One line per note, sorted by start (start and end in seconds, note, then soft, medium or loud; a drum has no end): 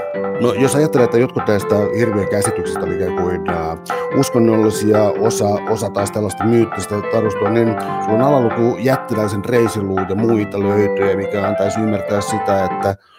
0.00 0.83 A4 medium
0.00 0.71 C5 medium
0.00 0.15 D5 loud
0.00 0.35 E5 medium
0.14 0.33 G1 medium
0.14 1.02 G2 medium
0.14 1.15 B4 medium
0.24 calabash click soft
0.34 0.54 G1 medium
0.34 1.04 E5 medium
0.34 calabash thump medium
0.56 1.02 G3 medium
0.66 calabash click soft
0.77 calabash click soft
0.97 1.56 F1 medium
0.97 2.28 F3 medium
0.97 2.08 D5 medium
0.97 calabash thump medium
0.97 calabash click medium
1.39 2.02 C5 medium
1.39 calabash click medium
1.60 2.19 F1 medium
1.60 2.50 F4 medium
1.60 2.02 A4 medium
1.60 1.82 A4 medium
1.60 calabash thump medium
1.71 calabash click medium
1.81 2.02 B4 medium
2.02 3.34 A4 medium
2.02 2.23 C5 medium
2.02 3.21 C5 medium
2.13 calabash click soft
2.23 2.42 G1 medium
2.23 2.42 B4 medium
2.23 calabash thump medium
2.44 2.66 A4 medium
2.44 2.86 E5 medium
2.44 calabash click medium
2.64 2.84 G1 medium
2.64 3.53 G2 medium
2.64 3.65 G4 medium
2.76 calabash click medium
2.85 3.05 G1 medium
2.85 3.55 E5 medium
2.85 calabash thump medium
3.07 3.53 G3 medium
3.17 calabash click medium
3.28 calabash click soft
3.48 4.07 F1 medium
3.48 4.78 F3 medium
3.48 4.60 D5 medium
3.48 calabash thump medium
3.48 calabash click medium
3.90 4.12 B4 medium
3.90 4.52 C5 medium
3.90 calabash click medium
4.10 4.69 F1 medium
4.10 5.00 F4 medium
4.10 4.52 A4 medium
4.10 4.33 C5 loud
4.10 calabash thump medium
4.21 calabash click soft
4.32 4.53 B4 medium
4.53 5.84 A4 medium
4.53 4.74 A4 medium
4.53 5.71 C5 medium
4.63 calabash click soft
4.73 4.93 G1 medium
4.73 4.94 G4 medium
4.73 calabash thump medium
4.94 5.53 G4 medium
4.94 5.97 E5 medium
4.94 calabash click medium
5.15 5.35 G1 medium
5.15 6.04 G2 medium
5.25 calabash click soft
5.36 5.56 G1 medium
5.36 calabash thump medium
5.57 6.04 G3 medium
5.67 calabash click soft
5.78 calabash click soft
5.98 6.58 F1 medium
5.98 7.30 F3 medium
5.98 calabash thump medium
5.98 calabash click medium
6.29 7.23 G5 medium
6.41 6.78 F5 medium
6.41 calabash click medium
6.51 6.71 E5 medium
6.61 7.21 F1 medium
6.61 7.03 A4 medium
6.61 6.82 D5 medium
6.61 calabash thump medium
6.72 7.03 E5 medium
6.72 calabash click soft
6.82 7.13 D5 medium
6.92 7.24 C5 medium
7.03 7.45 A4 medium
7.03 7.46 B4 medium
7.03 7.94 E5 medium
7.14 8.25 D5 medium
7.25 7.44 G1 medium
7.25 7.62 C5 medium
7.25 calabash thump medium
7.35 7.56 B4 medium
7.45 7.66 A4 medium
7.45 7.68 D5 medium
7.45 calabash click medium
7.56 8.79 B4 medium
7.66 7.86 G1 medium
7.66 8.55 G2 medium
7.66 7.98 A4 medium
7.66 7.88 F5 medium
7.78 8.08 G4 medium
7.78 calabash click soft
7.87 8.07 G1 medium
7.87 8.19 F4 medium
7.87 8.08 G5 medium
7.87 calabash thump medium
7.98 9.12 A4 medium
7.98 calabash click soft
8.08 8.55 G3 medium
8.08 9.49 G4 medium
8.08 8.30 E5 medium
8.19 9.12 F4 medium
8.19 calabash click soft
8.29 8.56 E4 medium
8.29 8.39 D5 medium
8.40 10.08 D4 medium
8.50 9.09 F1 medium
8.50 9.81 F3 medium
8.50 9.10 C5 medium
8.50 9.61 D5 medium
8.50 calabash thump medium
8.50 calabash click medium
8.92 9.55 C5 medium
8.92 calabash click medium
9.13 9.72 F1 medium
9.13 10.04 F4 medium
9.13 9.55 A4 medium
9.13 calabash thump medium
9.24 calabash click medium
9.55 10.87 A4 medium
9.55 10.74 C5 medium
9.66 calabash click soft
9.76 9.96 G1 medium
9.76 calabash thump medium
9.97 10.40 E5 medium
9.97 calabash click medium
10.18 10.38 G1 loud
10.18 11.07 G2 medium
10.29 calabash click soft
10.39 10.59 G1 medium
10.39 11.09 E5 medium
10.39 calabash thump medium
10.61 11.07 G3 medium
10.71 calabash click soft
10.80 11.24 B4 medium
10.80 calabash click soft
11.02 11.61 F1 medium
11.02 12.33 F3 medium
11.02 calabash thump medium
11.02 calabash click medium
11.21 11.44 C5 medium
11.21 11.45 F5 medium
11.34 11.72 E5 medium
11.42 11.65 E5 medium
11.42 11.65 F5 medium
11.42 calabash click medium
11.56 12.49 G5 medium
11.64 12.24 F1 medium
11.64 12.08 A4 medium
11.64 11.73 F5 medium
11.64 11.87 F5 medium
11.64 calabash thump medium
11.75 12.08 D5 medium
11.75 calabash click soft
11.83 12.06 D5 medium
11.87 12.87 F5 medium
11.98 12.87 E5 medium
12.05 12.39 A4 medium
12.05 12.28 C5 medium
12.05 12.90 D5 medium
12.17 12.56 C5 medium
12.17 calabash click soft
12.26 12.48 G1 medium
12.26 12.49 B4 medium
12.26 12.86 G5 medium
12.26 calabash thump medium
12.40 12.70 A4 medium
12.49 12.90 B4 medium
12.49 calabash click medium
12.60 12.90 C5 medium
12.70 12.90 G1 medium
12.70 12.90 G2 medium
12.70 12.90 A4 medium
12.81 12.90 F4 medium
12.81 calabash click soft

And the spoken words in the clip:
No jos ajattelee, että jotkut näistä hirviökäsityksistä oli ikään kuin uh, uskonnollisia, osa, osa taas tällaista myyttistä tarustua, niin sulla on alaluku jättiläisen reisiluu ja muita löytöjä, mikä antaisi ymmärtää sitä, että